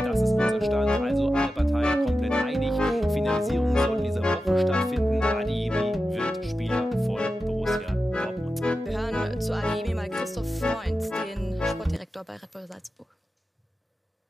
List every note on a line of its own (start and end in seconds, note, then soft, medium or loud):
0.00 0.13 B3 loud
0.12 0.44 B1 medium
0.12 0.60 A3 loud
0.39 0.48 F#3 medium
0.39 0.48 B3 medium
0.39 0.49 D4 medium
0.60 0.92 C#2 loud
0.60 0.98 G#3 loud
0.85 0.96 F3 medium
0.85 0.96 G#3 medium
0.85 0.97 C#4 medium
0.96 1.11 B3 medium
1.09 1.41 G#1 medium
1.09 1.46 C#4 loud
1.34 1.45 F3 medium
1.34 1.45 G#3 medium
1.34 1.45 C#4 medium
1.57 1.90 D2 loud
1.57 1.95 D4 medium
1.82 1.93 F#3 medium
1.82 1.93 A3 medium
1.82 1.93 D4 medium
1.94 2.07 C#4 medium
2.05 2.38 D2 loud
2.05 2.54 B3 medium
2.30 2.41 F#3 medium
2.30 2.41 A3 medium
2.30 2.41 D4 medium
2.52 2.85 G#1 loud
2.52 2.89 C4 loud
2.78 2.89 D#3 medium
2.78 2.89 G#3 medium
2.78 2.89 C4 medium
2.88 3.02 A#3 medium
3.00 3.33 D#2 loud
3.00 3.50 G#3 medium
3.26 3.37 D#3 medium
3.26 3.37 G#3 medium
3.26 3.37 C4 medium
3.48 3.81 C#2 loud
3.48 3.85 B3 loud
3.74 3.85 F3 medium
3.74 3.85 G#3 medium
3.74 3.85 C#4 medium
3.86 3.99 A3 loud
3.97 4.30 F2 loud
3.97 4.23 G#3 medium
4.22 4.33 F3 medium
4.22 4.33 G#3 medium
4.22 4.34 C#4 medium
4.46 4.79 F#2 loud
4.46 4.69 F#3 loud
4.71 4.82 F#3 medium
4.71 4.82 A3 medium
4.71 4.99 B3 medium
4.71 4.82 C#4 medium
4.96 5.28 C#2 loud
4.96 5.21 A3 medium
5.21 5.31 F#3 medium
5.21 5.47 G#3 loud
5.21 5.31 A3 medium
5.21 5.32 C#4 medium
5.45 5.77 A1 medium
5.45 5.70 A3 medium
5.69 5.80 E3 medium
5.69 5.98 G#3 loud
5.69 5.81 A3 medium
5.69 5.81 C#4 medium
5.93 6.10 E2 loud
5.93 6.47 F#3 medium
6.18 6.29 E3 medium
6.18 6.29 A3 medium
6.18 6.29 C#4 medium
6.43 6.75 A1 medium
6.43 6.69 E3 medium
6.68 6.78 E3 medium
6.68 6.79 A3 medium
6.68 6.95 B3 loud
6.68 6.79 C#4 medium
6.91 7.08 B1 loud
6.91 7.19 A3 medium
7.16 7.27 E3 medium
7.16 7.40 G#3 medium
7.16 7.27 A3 medium
7.16 7.27 C#4 medium
7.40 7.72 E1 medium
7.40 7.64 A3 medium
7.65 7.76 E3 medium
7.65 7.76 G#3 medium
7.65 7.77 G#3 medium
7.65 7.76 B3 medium
7.88 8.05 B1 loud
7.88 8.39 F#3 medium
8.13 8.24 E3 medium
8.13 8.24 G#3 medium
8.13 8.24 B3 medium
8.37 8.69 E1 medium
8.37 8.63 E3 medium
8.62 8.73 E3 medium
8.62 8.73 G#3 medium
8.62 8.73 B3 medium
8.62 8.86 B3 medium
8.87 9.10 F#1 medium
8.87 9.15 A3 medium
9.11 9.34 G#1 medium
9.11 9.23 E3 medium
9.11 9.23 G#3 soft
9.11 9.32 G#3 medium
9.11 9.23 B3 medium
9.31 9.38 B3 medium
9.36 9.69 A1 medium
9.36 9.61 A3 medium
9.61 9.73 E3 medium
9.61 9.84 G#3 medium
9.61 9.73 A3 medium
9.61 9.73 C#4 medium
9.87 10.03 E2 loud
9.87 10.38 F#3 medium
10.11 10.23 E3 medium
10.11 10.23 A3 medium
10.11 10.23 C#4 medium
10.36 10.69 A1 medium
10.36 10.60 E3 medium
10.61 10.72 E3 medium
10.61 10.73 A3 medium
10.61 10.72 B3 medium
10.61 10.73 C#4 medium
10.84 11.02 E2 medium
10.84 11.09 A3 medium
11.11 11.22 E3 medium
11.11 11.22 A3 medium
11.11 11.22 C#4 medium
11.35 11.68 A1 medium
11.35 11.63 F#3 medium
11.60 11.71 E3 medium
11.60 11.84 E3 medium
11.60 11.71 A3 medium
11.60 11.71 C#4 medium
11.84 11.96 E2 loud
11.84 11.96 E3 medium